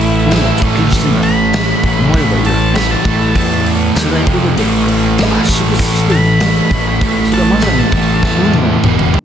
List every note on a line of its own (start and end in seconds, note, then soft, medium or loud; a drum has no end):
0.00 0.50 A1 medium
0.00 0.30 A2 medium
0.00 0.31 E3 loud
0.00 0.31 A3 loud
0.00 0.59 E4 loud
0.00 open hi-hat medium
0.31 0.60 A2 medium
0.31 0.61 E3 medium
0.31 0.61 A3 medium
0.31 snare loud
0.31 open hi-hat medium
0.61 0.89 A1 medium
0.61 0.90 A2 medium
0.61 0.91 E3 medium
0.61 0.92 A3 medium
0.61 kick medium
0.61 open hi-hat medium
0.91 1.72 A1 medium
0.91 1.51 A2 medium
0.91 1.52 E3 medium
0.91 1.53 A3 loud
0.91 kick medium
0.91 open hi-hat medium
1.23 2.42 B5 loud
1.23 open hi-hat medium
1.52 1.82 A2 medium
1.52 1.83 E3 medium
1.52 1.83 A3 medium
1.52 snare loud
1.52 open hi-hat medium
1.83 2.10 A1 loud
1.83 2.12 A2 medium
1.83 2.13 E3 medium
1.83 2.13 A3 medium
1.83 kick medium
1.83 open hi-hat medium
2.13 2.94 A1 medium
2.13 2.73 A2 medium
2.13 2.73 E3 medium
2.13 2.74 A3 loud
2.13 kick loud
2.13 open hi-hat medium
2.45 2.75 A5 medium
2.45 open hi-hat medium
2.74 3.03 A2 medium
2.74 3.04 E3 medium
2.74 3.05 A3 medium
2.74 2.91 B5 loud
2.74 snare loud
2.74 open hi-hat medium
2.91 3.35 A5 medium
3.04 3.32 A1 medium
3.04 3.34 A2 medium
3.04 3.35 E3 medium
3.04 3.36 A3 medium
3.04 kick medium
3.04 open hi-hat medium
3.36 3.89 E2 medium
3.36 3.95 A2 medium
3.36 3.95 E3 loud
3.36 3.96 A3 loud
3.36 3.66 A5 loud
3.36 kick medium
3.36 open hi-hat medium
3.66 open hi-hat medium
3.96 4.23 D#2 loud
3.96 4.26 D#3 medium
3.96 4.26 A#3 loud
3.96 4.26 D#4 loud
3.96 snare loud
3.96 open hi-hat medium
4.26 4.56 F2 loud
4.26 4.54 F2 medium
4.26 4.56 C3 loud
4.26 4.56 F3 loud
4.26 kick loud
4.26 open hi-hat medium
4.57 5.37 A1 loud
4.57 5.18 A2 medium
4.57 5.19 E3 loud
4.57 5.20 A3 loud
4.57 open hi-hat medium
4.88 open hi-hat medium
5.18 5.48 A2 medium
5.18 5.49 E3 medium
5.18 5.49 A3 medium
5.18 snare loud
5.18 open hi-hat medium
5.49 5.76 A1 loud
5.49 5.78 A2 medium
5.49 5.79 E3 medium
5.49 5.80 A3 medium
5.49 kick medium
5.49 open hi-hat medium
5.79 6.59 A1 medium
5.79 6.39 A2 loud
5.79 6.40 E3 loud
5.79 6.41 A3 loud
5.79 kick medium
5.79 open hi-hat medium
6.10 7.29 B5 loud
6.10 open hi-hat soft
6.40 6.69 A2 medium
6.40 6.70 E3 medium
6.40 6.71 A3 medium
6.40 snare loud
6.40 open hi-hat medium
6.71 6.98 A1 medium
6.71 7.01 A2 medium
6.71 7.01 E3 medium
6.71 7.02 A3 loud
6.71 kick medium
6.71 open hi-hat medium
7.01 7.81 A1 loud
7.01 7.61 A2 loud
7.01 7.62 E3 loud
7.01 7.63 A3 loud
7.01 kick loud
7.01 open hi-hat medium
7.32 7.62 A5 medium
7.32 open hi-hat medium
7.62 7.92 A2 medium
7.62 7.93 E3 medium
7.62 7.93 A3 medium
7.62 7.79 B5 medium
7.62 snare loud
7.62 open hi-hat medium
7.79 8.23 A5 medium
7.92 8.19 A1 medium
7.92 8.21 A2 medium
7.92 8.22 E3 loud
7.92 8.22 A3 loud
7.92 kick medium
7.92 open hi-hat medium
8.22 8.76 E2 loud
8.22 8.82 A2 loud
8.22 8.82 E3 loud
8.22 8.82 A3 loud
8.22 8.54 A5 loud
8.22 kick medium
8.22 snare medium
8.54 high tom medium
8.84 9.11 E1 loud
8.84 9.13 E2 medium
8.84 9.13 B2 loud
8.84 9.13 E3 loud
8.84 mid tom medium
8.99 mid tom medium
9.14 9.19 C2 medium
9.14 9.19 C3 medium
9.14 9.19 G3 loud
9.14 9.19 C4 loud
9.14 floor tom medium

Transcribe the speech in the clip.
運を貯金してんだなと思えばいいわけですよ。辛いことっていうのはぐーっと圧縮してるの。それはまさに運の